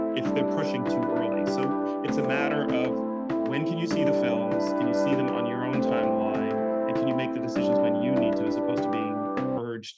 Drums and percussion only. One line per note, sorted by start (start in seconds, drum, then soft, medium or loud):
0.26 cajon bass soft
0.72 cajon slap soft
0.87 cajon bass medium
1.03 cajon slap soft
1.47 cajon bass medium
1.63 cajon slap soft
2.09 cajon bass medium
2.24 cajon slap soft
2.69 cajon bass medium
2.85 cajon slap soft
3.30 cajon bass medium
3.46 cajon slap soft
3.91 cajon bass medium
4.06 cajon slap soft
4.51 cajon bass medium
4.67 cajon slap soft
5.13 cajon bass medium
5.28 cajon slap soft
5.73 cajon bass soft
5.89 cajon slap soft
6.35 cajon bass soft
6.51 cajon slap soft
6.96 cajon bass medium
7.11 cajon slap soft
7.56 cajon bass soft
7.56 cajon slap soft
7.72 cajon slap soft
8.17 cajon bass medium
8.17 cajon slap soft
8.33 cajon slap soft
8.63 cajon slap soft
8.78 cajon bass medium
8.93 cajon slap soft
9.08 cajon slap soft
9.37 cajon bass soft
9.37 cajon slap medium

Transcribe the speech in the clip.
if they're pushing too early. So it's a matter of when can you see the films? Can you see them on your own timeline? And can you make the decisions when you need to, as opposed to being urged